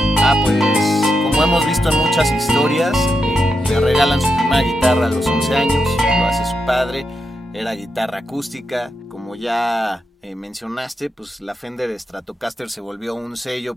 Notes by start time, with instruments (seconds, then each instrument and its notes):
Already playing: steel-string acoustic guitar G#2 D#3 C4 D#4, clean electric guitar C5
0.03 fingered electric bass G#1
0.16 steel-string acoustic guitar G#2, clean electric guitar G#4, low agogo, maracas
0.32 maracas
0.45 fingered electric bass G#2, steel-string acoustic guitar C4, muted clean electric guitar stroke, maracas
0.61 clean electric guitar C5, low agogo
0.74 steel-string acoustic guitar D#3, clean electric guitar G#4, maracas
0.90 maracas
1.03 steel-string acoustic guitar G#4, clean electric guitar C5, low agogo, maracas
1.32 fingered electric bass A#1, steel-string acoustic guitar A#2 F3 C4 C#4 F4, clean electric guitar A#4, maracas
1.61 steel-string acoustic guitar C4, low agogo, maracas
1.77 fingered electric bass G#1
1.91 steel-string acoustic guitar C#4, clean electric guitar A#4, maracas
2.06 low agogo
2.20 fingered electric bass A#1, steel-string acoustic guitar F3, clean electric guitar G#4, maracas
2.49 fingered electric bass A#2, steel-string acoustic guitar C4, clean electric guitar A#4, low agogo, maracas
2.64 clean electric guitar C5
2.78 maracas
2.93 fingered electric bass G#1, clean electric guitar C#5, low agogo
3.07 steel-string acoustic guitar G#2, maracas
3.23 clean electric guitar A#4
3.35 fingered electric bass F#1, steel-string acoustic guitar F#2, low agogo, maracas
3.52 muted clean electric guitar stroke
3.65 fingered electric bass F1, steel-string acoustic guitar F2 F3 A3 C4, muted clean electric guitar stroke, maracas
3.69 steel-string acoustic guitar A4
3.95 steel-string acoustic guitar A3, clean electric guitar C5, low agogo, maracas
4.10 fingered electric bass F1
4.24 steel-string acoustic guitar C4, clean electric guitar A4, maracas
4.38 low agogo
4.53 fingered electric bass A1, steel-string acoustic guitar F3, clean electric guitar A#4, maracas
4.82 fingered electric bass F2, steel-string acoustic guitar A3, clean electric guitar C5, low agogo, maracas
5.11 steel-string acoustic guitar C3, maracas
5.25 fingered electric bass D#2, clean electric guitar C5, low agogo
5.41 steel-string acoustic guitar A4, maracas
5.56 clean electric guitar A#4
5.69 fingered electric bass F1, muted steel-string acoustic guitar stroke, low agogo, maracas
5.86 clean electric guitar C5
5.98 fingered electric bass A#1, steel-string acoustic guitar A#2, clean electric guitar A#4, low agogo, maracas
6.03 clean electric guitar C#5
6.08 steel-string acoustic guitar F3, clean electric guitar F5 A#5
6.29 steel-string acoustic guitar C#4
6.40 steel-string acoustic guitar F4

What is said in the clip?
Ah, pues como hemos visto en muchas historias, eh, le regalan su primera guitarra a los 11 años, lo hace su padre, era guitarra acústica, como ya eh, mencionaste, pues la Fender Stratocaster se volvió un sello